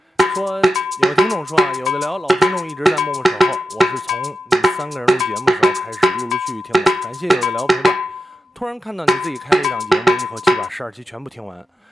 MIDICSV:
0, 0, Header, 1, 2, 480
1, 0, Start_track
1, 0, Tempo, 555556
1, 168, Time_signature, 4, 2, 24, 8
1, 9233, End_track
2, 0, Start_track
2, 0, Title_t, "Drums"
2, 166, Note_on_c, 9, 82, 84
2, 167, Note_on_c, 9, 37, 90
2, 171, Note_on_c, 9, 67, 73
2, 173, Note_on_c, 9, 26, 75
2, 252, Note_off_c, 9, 82, 0
2, 254, Note_off_c, 9, 37, 0
2, 258, Note_off_c, 9, 67, 0
2, 260, Note_off_c, 9, 26, 0
2, 301, Note_on_c, 9, 82, 56
2, 387, Note_off_c, 9, 82, 0
2, 404, Note_on_c, 9, 82, 45
2, 490, Note_off_c, 9, 82, 0
2, 548, Note_on_c, 9, 37, 101
2, 548, Note_on_c, 9, 82, 55
2, 554, Note_on_c, 9, 26, 83
2, 635, Note_off_c, 9, 37, 0
2, 635, Note_off_c, 9, 82, 0
2, 641, Note_off_c, 9, 26, 0
2, 646, Note_on_c, 9, 82, 75
2, 653, Note_on_c, 9, 67, 71
2, 732, Note_off_c, 9, 82, 0
2, 740, Note_off_c, 9, 67, 0
2, 791, Note_on_c, 9, 82, 57
2, 877, Note_off_c, 9, 82, 0
2, 888, Note_on_c, 9, 37, 89
2, 894, Note_on_c, 9, 26, 72
2, 974, Note_off_c, 9, 37, 0
2, 980, Note_off_c, 9, 26, 0
2, 1021, Note_on_c, 9, 37, 97
2, 1025, Note_on_c, 9, 82, 53
2, 1027, Note_on_c, 9, 26, 74
2, 1028, Note_on_c, 9, 67, 76
2, 1107, Note_off_c, 9, 37, 0
2, 1112, Note_off_c, 9, 82, 0
2, 1113, Note_off_c, 9, 26, 0
2, 1115, Note_off_c, 9, 67, 0
2, 1124, Note_on_c, 9, 82, 70
2, 1210, Note_off_c, 9, 82, 0
2, 1276, Note_on_c, 9, 82, 51
2, 1362, Note_off_c, 9, 82, 0
2, 1362, Note_on_c, 9, 82, 53
2, 1364, Note_on_c, 9, 67, 76
2, 1365, Note_on_c, 9, 37, 102
2, 1371, Note_on_c, 9, 26, 79
2, 1448, Note_off_c, 9, 82, 0
2, 1450, Note_off_c, 9, 67, 0
2, 1452, Note_off_c, 9, 37, 0
2, 1458, Note_off_c, 9, 26, 0
2, 1503, Note_on_c, 9, 82, 51
2, 1589, Note_off_c, 9, 82, 0
2, 1603, Note_on_c, 9, 82, 69
2, 1612, Note_on_c, 9, 67, 68
2, 1689, Note_off_c, 9, 82, 0
2, 1698, Note_off_c, 9, 67, 0
2, 1741, Note_on_c, 9, 82, 57
2, 1827, Note_off_c, 9, 82, 0
2, 1976, Note_on_c, 9, 82, 53
2, 1986, Note_on_c, 9, 37, 78
2, 1992, Note_on_c, 9, 26, 62
2, 2062, Note_off_c, 9, 82, 0
2, 2072, Note_off_c, 9, 37, 0
2, 2078, Note_off_c, 9, 26, 0
2, 2087, Note_on_c, 9, 82, 79
2, 2088, Note_on_c, 9, 37, 94
2, 2091, Note_on_c, 9, 67, 76
2, 2094, Note_on_c, 9, 26, 77
2, 2173, Note_off_c, 9, 82, 0
2, 2175, Note_off_c, 9, 37, 0
2, 2177, Note_off_c, 9, 67, 0
2, 2181, Note_off_c, 9, 26, 0
2, 2222, Note_on_c, 9, 82, 56
2, 2309, Note_off_c, 9, 82, 0
2, 2325, Note_on_c, 9, 82, 46
2, 2412, Note_off_c, 9, 82, 0
2, 2470, Note_on_c, 9, 37, 101
2, 2470, Note_on_c, 9, 82, 57
2, 2476, Note_on_c, 9, 26, 84
2, 2556, Note_off_c, 9, 37, 0
2, 2556, Note_off_c, 9, 82, 0
2, 2562, Note_off_c, 9, 26, 0
2, 2568, Note_on_c, 9, 82, 73
2, 2575, Note_on_c, 9, 67, 72
2, 2654, Note_off_c, 9, 82, 0
2, 2661, Note_off_c, 9, 67, 0
2, 2712, Note_on_c, 9, 82, 54
2, 2798, Note_off_c, 9, 82, 0
2, 2809, Note_on_c, 9, 37, 90
2, 2815, Note_on_c, 9, 26, 74
2, 2896, Note_off_c, 9, 37, 0
2, 2902, Note_off_c, 9, 26, 0
2, 2942, Note_on_c, 9, 37, 102
2, 2947, Note_on_c, 9, 82, 54
2, 2948, Note_on_c, 9, 26, 77
2, 2950, Note_on_c, 9, 67, 77
2, 3029, Note_off_c, 9, 37, 0
2, 3033, Note_off_c, 9, 82, 0
2, 3035, Note_off_c, 9, 26, 0
2, 3036, Note_off_c, 9, 67, 0
2, 3046, Note_on_c, 9, 82, 68
2, 3132, Note_off_c, 9, 82, 0
2, 3199, Note_on_c, 9, 82, 51
2, 3284, Note_off_c, 9, 82, 0
2, 3284, Note_on_c, 9, 82, 53
2, 3288, Note_on_c, 9, 37, 96
2, 3288, Note_on_c, 9, 67, 78
2, 3294, Note_on_c, 9, 26, 81
2, 3371, Note_off_c, 9, 82, 0
2, 3374, Note_off_c, 9, 37, 0
2, 3375, Note_off_c, 9, 67, 0
2, 3380, Note_off_c, 9, 26, 0
2, 3425, Note_on_c, 9, 82, 53
2, 3511, Note_off_c, 9, 82, 0
2, 3526, Note_on_c, 9, 82, 68
2, 3535, Note_on_c, 9, 67, 69
2, 3612, Note_off_c, 9, 82, 0
2, 3621, Note_off_c, 9, 67, 0
2, 3664, Note_on_c, 9, 82, 55
2, 3750, Note_off_c, 9, 82, 0
2, 3897, Note_on_c, 9, 82, 54
2, 3908, Note_on_c, 9, 37, 82
2, 3913, Note_on_c, 9, 26, 65
2, 3984, Note_off_c, 9, 82, 0
2, 3994, Note_off_c, 9, 37, 0
2, 4000, Note_off_c, 9, 26, 0
2, 4007, Note_on_c, 9, 82, 85
2, 4009, Note_on_c, 9, 37, 88
2, 4013, Note_on_c, 9, 67, 73
2, 4015, Note_on_c, 9, 26, 74
2, 4094, Note_off_c, 9, 82, 0
2, 4095, Note_off_c, 9, 37, 0
2, 4099, Note_off_c, 9, 67, 0
2, 4101, Note_off_c, 9, 26, 0
2, 4143, Note_on_c, 9, 82, 56
2, 4229, Note_off_c, 9, 82, 0
2, 4245, Note_on_c, 9, 82, 46
2, 4332, Note_off_c, 9, 82, 0
2, 4390, Note_on_c, 9, 37, 105
2, 4390, Note_on_c, 9, 82, 55
2, 4396, Note_on_c, 9, 26, 81
2, 4476, Note_off_c, 9, 37, 0
2, 4476, Note_off_c, 9, 82, 0
2, 4482, Note_off_c, 9, 26, 0
2, 4487, Note_on_c, 9, 82, 78
2, 4496, Note_on_c, 9, 67, 72
2, 4574, Note_off_c, 9, 82, 0
2, 4583, Note_off_c, 9, 67, 0
2, 4633, Note_on_c, 9, 82, 53
2, 4720, Note_off_c, 9, 82, 0
2, 4730, Note_on_c, 9, 37, 89
2, 4736, Note_on_c, 9, 26, 70
2, 4816, Note_off_c, 9, 37, 0
2, 4822, Note_off_c, 9, 26, 0
2, 4863, Note_on_c, 9, 37, 100
2, 4867, Note_on_c, 9, 82, 55
2, 4868, Note_on_c, 9, 26, 78
2, 4872, Note_on_c, 9, 67, 78
2, 4949, Note_off_c, 9, 37, 0
2, 4953, Note_off_c, 9, 82, 0
2, 4955, Note_off_c, 9, 26, 0
2, 4959, Note_off_c, 9, 67, 0
2, 4966, Note_on_c, 9, 82, 68
2, 5053, Note_off_c, 9, 82, 0
2, 5119, Note_on_c, 9, 82, 51
2, 5206, Note_off_c, 9, 82, 0
2, 5206, Note_on_c, 9, 82, 52
2, 5209, Note_on_c, 9, 37, 98
2, 5210, Note_on_c, 9, 67, 80
2, 5215, Note_on_c, 9, 26, 81
2, 5292, Note_off_c, 9, 82, 0
2, 5295, Note_off_c, 9, 37, 0
2, 5297, Note_off_c, 9, 67, 0
2, 5301, Note_off_c, 9, 26, 0
2, 5345, Note_on_c, 9, 82, 52
2, 5432, Note_off_c, 9, 82, 0
2, 5447, Note_on_c, 9, 82, 72
2, 5456, Note_on_c, 9, 67, 69
2, 5533, Note_off_c, 9, 82, 0
2, 5543, Note_off_c, 9, 67, 0
2, 5585, Note_on_c, 9, 82, 58
2, 5671, Note_off_c, 9, 82, 0
2, 5817, Note_on_c, 9, 82, 52
2, 5828, Note_on_c, 9, 37, 85
2, 5834, Note_on_c, 9, 26, 64
2, 5904, Note_off_c, 9, 82, 0
2, 5914, Note_off_c, 9, 37, 0
2, 5920, Note_off_c, 9, 26, 0
2, 5927, Note_on_c, 9, 82, 82
2, 5929, Note_on_c, 9, 37, 90
2, 5933, Note_on_c, 9, 67, 73
2, 5934, Note_on_c, 9, 26, 73
2, 6013, Note_off_c, 9, 82, 0
2, 6015, Note_off_c, 9, 37, 0
2, 6019, Note_off_c, 9, 67, 0
2, 6021, Note_off_c, 9, 26, 0
2, 6062, Note_on_c, 9, 82, 60
2, 6149, Note_off_c, 9, 82, 0
2, 6164, Note_on_c, 9, 82, 44
2, 6250, Note_off_c, 9, 82, 0
2, 6308, Note_on_c, 9, 37, 101
2, 6308, Note_on_c, 9, 82, 58
2, 6314, Note_on_c, 9, 26, 86
2, 6394, Note_off_c, 9, 37, 0
2, 6394, Note_off_c, 9, 82, 0
2, 6400, Note_off_c, 9, 26, 0
2, 6406, Note_on_c, 9, 82, 72
2, 6417, Note_on_c, 9, 67, 70
2, 6493, Note_off_c, 9, 82, 0
2, 6503, Note_off_c, 9, 67, 0
2, 6550, Note_on_c, 9, 82, 56
2, 6636, Note_off_c, 9, 82, 0
2, 6646, Note_on_c, 9, 37, 89
2, 6648, Note_on_c, 9, 82, 56
2, 6652, Note_on_c, 9, 26, 72
2, 6732, Note_off_c, 9, 37, 0
2, 6735, Note_off_c, 9, 82, 0
2, 6738, Note_off_c, 9, 26, 0
2, 6780, Note_on_c, 9, 37, 94
2, 6784, Note_on_c, 9, 82, 53
2, 6786, Note_on_c, 9, 26, 80
2, 6792, Note_on_c, 9, 67, 76
2, 6866, Note_off_c, 9, 37, 0
2, 6871, Note_off_c, 9, 82, 0
2, 6872, Note_off_c, 9, 26, 0
2, 6878, Note_off_c, 9, 67, 0
2, 7845, Note_on_c, 9, 82, 81
2, 7847, Note_on_c, 9, 37, 89
2, 7852, Note_on_c, 9, 67, 73
2, 7853, Note_on_c, 9, 26, 76
2, 7931, Note_off_c, 9, 82, 0
2, 7933, Note_off_c, 9, 37, 0
2, 7938, Note_off_c, 9, 67, 0
2, 7939, Note_off_c, 9, 26, 0
2, 7981, Note_on_c, 9, 82, 58
2, 8067, Note_off_c, 9, 82, 0
2, 8082, Note_on_c, 9, 82, 46
2, 8169, Note_off_c, 9, 82, 0
2, 8226, Note_on_c, 9, 37, 102
2, 8226, Note_on_c, 9, 82, 57
2, 8232, Note_on_c, 9, 26, 84
2, 8312, Note_off_c, 9, 37, 0
2, 8313, Note_off_c, 9, 82, 0
2, 8318, Note_off_c, 9, 26, 0
2, 8325, Note_on_c, 9, 82, 73
2, 8334, Note_on_c, 9, 67, 73
2, 8412, Note_off_c, 9, 82, 0
2, 8421, Note_off_c, 9, 67, 0
2, 8470, Note_on_c, 9, 82, 54
2, 8556, Note_off_c, 9, 82, 0
2, 8568, Note_on_c, 9, 37, 91
2, 8573, Note_on_c, 9, 26, 71
2, 8654, Note_off_c, 9, 37, 0
2, 8660, Note_off_c, 9, 26, 0
2, 8700, Note_on_c, 9, 37, 99
2, 8705, Note_on_c, 9, 82, 54
2, 8706, Note_on_c, 9, 26, 81
2, 8710, Note_on_c, 9, 67, 75
2, 8786, Note_off_c, 9, 37, 0
2, 8791, Note_off_c, 9, 82, 0
2, 8792, Note_off_c, 9, 26, 0
2, 8797, Note_off_c, 9, 67, 0
2, 8805, Note_on_c, 9, 82, 70
2, 8891, Note_off_c, 9, 82, 0
2, 8958, Note_on_c, 9, 82, 50
2, 9044, Note_off_c, 9, 82, 0
2, 9044, Note_on_c, 9, 82, 56
2, 9045, Note_on_c, 9, 67, 76
2, 9048, Note_on_c, 9, 37, 98
2, 9054, Note_on_c, 9, 26, 79
2, 9131, Note_off_c, 9, 82, 0
2, 9132, Note_off_c, 9, 67, 0
2, 9134, Note_off_c, 9, 37, 0
2, 9140, Note_off_c, 9, 26, 0
2, 9184, Note_on_c, 9, 82, 51
2, 9233, Note_off_c, 9, 82, 0
2, 9233, End_track
0, 0, End_of_file